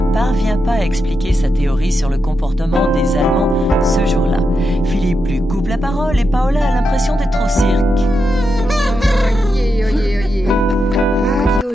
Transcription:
Already playing: 808-style bass D1, tine electric piano F3 C4 D4 E4 A4
1.29 808-style bass D1
2.72 tine electric piano F3 C4 D4 E4 C5
3.21 tine electric piano F3 C4 D4 E4 G4
3.69 808-style bass D1, tine electric piano E3 C4 D4 E4 A4
3.75 tine electric piano F3
6.13 808-style bass D1
6.61 tine electric piano F5 A5
6.85 tine electric piano E5 G5
7.34 tine electric piano D5 F5
7.56 808-style bass E1, tine electric piano G3 B3 D4 E4 B4
9.04 808-style bass E1
10.46 tine electric piano G3 B3 D4 E4 B4
10.95 tine electric piano G3 B3 D4 E4 B4
11.43 808-style bass E1, tine electric piano G3 B3 D4 E4 B4

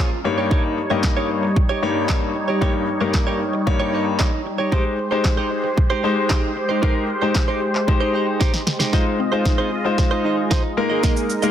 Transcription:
Already playing: supersaw synth F2 G#3 C#4 A#4, clean electric guitar F4
0.00 clean electric guitar G#4 C#5
0.11 muted clean electric guitar stroke
0.24 grand piano G2 A#3 D#4 G4 C#5, supersaw synth G3 D#4 C#5, muted clean electric guitar stroke
0.38 clean electric guitar D#4 G4 C#5
0.51 clean electric guitar D#4 G4 C#5, kick
0.64 muted clean electric guitar stroke
0.77 muted clean electric guitar stroke
0.90 grand piano G2 A#3 D#4 G4 D#5, clean electric guitar D#4 G4 C#5
1.03 kick, snare, clap
1.17 clean electric guitar D#4 G4 C#5
1.30 muted clean electric guitar stroke
1.43 muted clean electric guitar stroke
1.56 muted clean electric guitar stroke, kick
1.69 clean electric guitar D#4 G4 C#5
1.82 grand piano G2 A#3 D#4 G4 C#5, clean electric guitar D#4 G4 C#5
1.96 muted clean electric guitar stroke
2.08 clean electric guitar D#4 G4 C#5, kick, snare, clap
2.22 muted clean electric guitar stroke
2.35 muted clean electric guitar stroke
2.48 clean electric guitar D#4 G4 C#5
2.61 grand piano G2 A#3 D#4 G4 C#5, clean electric guitar D#4 G4 C#5, kick
2.74 muted clean electric guitar stroke
2.88 muted clean electric guitar stroke
3.01 grand piano G2 A#3 D#4 G4 A#4, clean electric guitar D#4 G4 C#5
3.14 kick, snare, clap
3.27 clean electric guitar D#4 G4 C#5
3.40 muted clean electric guitar stroke
3.54 muted clean electric guitar stroke
3.67 grand piano G2 A#3 D#4 G4 C#5, muted clean electric guitar stroke, kick
3.80 clean electric guitar D#4 G4 C#5
3.93 clean electric guitar D#4 G4 C#5
4.06 muted clean electric guitar stroke
4.19 clean electric guitar D#4 G4 C#5, kick, snare, clap
4.32 muted clean electric guitar stroke
4.45 muted clean electric guitar stroke
4.58 clean electric guitar D#4 G4 C#5
4.72 grand piano G#3 D#4 G4 C5, supersaw synth G#3 G4 C5, clean electric guitar D#4 G4 C5, kick
4.85 muted clean electric guitar stroke
4.98 muted clean electric guitar stroke
5.11 grand piano G#3 D#4 G4 C5, clean electric guitar D#4 G4 C5
5.24 kick, snare, clap
5.37 clean electric guitar D#4 G4 C5
5.51 muted clean electric guitar stroke
5.64 muted clean electric guitar stroke
5.77 muted clean electric guitar stroke, kick
5.90 clean electric guitar D#4 G4 C5
6.03 grand piano G#3 D#4 G4 C5, clean electric guitar D#4 G4 C5
6.16 muted clean electric guitar stroke
6.29 clean electric guitar D#4 G4 C5, kick, snare, clap
6.43 muted clean electric guitar stroke
6.56 muted clean electric guitar stroke
6.69 clean electric guitar D#4 G4 C5
6.82 grand piano G#3 D#4 G4 A#4, clean electric guitar D#4 G4 C5, kick
6.95 muted clean electric guitar stroke
7.09 muted clean electric guitar stroke
7.22 grand piano G#3 D#4 G4 C5, clean electric guitar D#4 G4 C5
7.35 muted clean electric guitar stroke, kick, snare, clap
7.48 clean electric guitar D#4 G4 C5
7.61 muted clean electric guitar stroke
7.74 muted clean electric guitar stroke, clap
7.87 grand piano G#3 D#4 G4 C5, muted clean electric guitar stroke, kick
8.00 clean electric guitar D#4 G4 C5
8.14 clean electric guitar D#4 G4 C5
8.27 muted clean electric guitar stroke
8.40 clean electric guitar D#4 G4 C5, kick, snare
8.53 muted clean electric guitar stroke, snare
8.66 muted clean electric guitar stroke, snare
8.79 clean electric guitar D#4 G4 C5, snare
8.92 grand piano G#3 D#4 F4 C5, supersaw synth G#3 F4 D#5, clean electric guitar D#4 G#4 C5, synth arpeggio sound F4, kick, snare
9.06 muted clean electric guitar stroke
9.19 synth arpeggio sound C4, muted clean electric guitar stroke
9.32 grand piano G#3 D#4 F4 C5, clean electric guitar D#4 G#4 C5
9.45 synth arpeggio sound D#4, muted clean electric guitar stroke, kick, snare
9.58 synth arpeggio sound C4, clean electric guitar D#4 G#4 C5
9.72 muted clean electric guitar stroke
9.85 grand piano G#3 D#4 F4 C5, muted clean electric guitar stroke
9.98 muted clean electric guitar stroke, kick, snare
10.11 clean electric guitar D#4 G#4 C5
10.24 clean electric guitar D#4 G#4 C5, synth arpeggio sound D#4
10.37 muted clean electric guitar stroke
10.50 clean electric guitar D#4 G#4 C5, synth arpeggio sound F4, kick, snare
10.64 muted clean electric guitar stroke
10.77 grand piano G#3 A#3 D#4 A#4, synth arpeggio sound G#3, supersaw synth D#4 A#4, muted clean electric guitar stroke
10.90 synth arpeggio sound D#4, clean electric guitar G#4 A#4 D#5
11.03 synth arpeggio sound A#3, clean electric guitar G#4 A#4 D#5, kick, snare, shaker
11.16 muted clean electric guitar stroke, shaker
11.29 muted clean electric guitar stroke, shaker
11.42 grand piano G#3 A#3 D#4 A#4, clean electric guitar G#4 A#4 D#5, shaker

